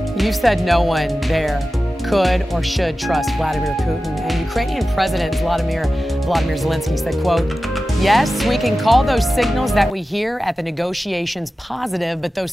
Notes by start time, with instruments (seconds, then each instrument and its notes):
Already playing: analog synth bass G#1, synth keys C4 D#4 G#4, soft synth lead D#5
0.07 closed hi-hat
0.20 analog synth bass G#1, kick, snare, closed hi-hat
0.45 analog synth bass G#1, closed hi-hat
0.58 closed hi-hat
0.71 analog synth bass G#1, soft synth lead D#5, kick, closed hi-hat
0.97 analog synth bass G#1, closed hi-hat
1.09 closed hi-hat
1.22 analog synth bass G#1, kick, snare, closed hi-hat
1.48 analog synth bass G#1, soft synth lead F5, closed hi-hat
1.61 closed hi-hat
1.74 analog synth bass A#1, synth keys C#4 F4 A#4, kick, closed hi-hat
1.99 analog synth bass A#1, closed hi-hat
2.12 closed hi-hat
2.25 analog synth bass A#1, kick, snare, closed hi-hat
2.50 analog synth bass A#1, closed hi-hat
2.63 closed hi-hat
2.76 analog synth bass A#1, kick, closed hi-hat
3.02 analog synth bass A#1, synth keys C#4 F4 A#4, soft synth lead G#5, closed hi-hat
3.15 closed hi-hat
3.27 analog synth bass A#1, kick, snare, closed hi-hat
3.53 analog synth bass G1, closed hi-hat
3.66 closed hi-hat
3.79 analog synth bass G#1, synth keys C4 F#4 G#4, soft synth lead F#5, kick, closed hi-hat
4.04 analog synth bass G#1, closed hi-hat
4.17 closed hi-hat
4.30 analog synth bass G#1, kick, snare, closed hi-hat
4.56 analog synth bass G#1, closed hi-hat
4.68 closed hi-hat
4.81 analog synth bass G#1, soft synth lead D#5, kick, closed hi-hat
5.07 analog synth bass G#1, closed hi-hat
5.20 closed hi-hat
5.32 analog synth bass G#1, kick, snare, closed hi-hat
5.58 analog synth bass C2, closed hi-hat
5.71 closed hi-hat
5.84 analog synth bass C#2, synth keys C#4 F4 G#4, soft synth lead C#5, kick, closed hi-hat
6.10 analog synth bass C#2, closed hi-hat
6.22 closed hi-hat
6.35 analog synth bass C#2, kick, snare, closed hi-hat
6.61 analog synth bass C#2, soft synth lead A#4, closed hi-hat
6.74 closed hi-hat
6.86 analog synth bass D#2, synth keys A#3 D#4 G4, soft synth lead C5, kick, closed hi-hat
7.12 analog synth bass D#2, soft synth lead A#4, closed hi-hat
7.25 closed hi-hat
7.38 analog synth bass D#2, kick, clap, closed hi-hat
7.51 clap
7.63 analog synth bass G1, soft synth lead C5, clap, closed hi-hat
7.76 clap, closed hi-hat
7.89 analog synth bass G#1, analog synth pad C3 D#3 G#3 D#4 G#4, synth keys G#3 C4 D#4 G#4, kick, closed hi-hat, crash, downlifter
8.02 soft synth lead C5
8.15 analog synth bass G#1, closed hi-hat
8.28 closed hi-hat
8.40 analog synth bass G#1, soft synth lead C#5, snare, closed hi-hat
8.53 soft synth lead D#5
8.66 analog synth bass G#2, closed hi-hat
8.79 closed hi-hat
8.91 analog synth bass G#1, soft synth lead D#5, kick, closed hi-hat
9.17 analog synth bass G#1, soft synth lead F5, kick, closed hi-hat
9.30 closed hi-hat
9.43 analog synth bass G#1, snare, clap, closed hi-hat
9.69 analog synth bass G1, soft synth lead D#5, closed hi-hat
9.81 closed hi-hat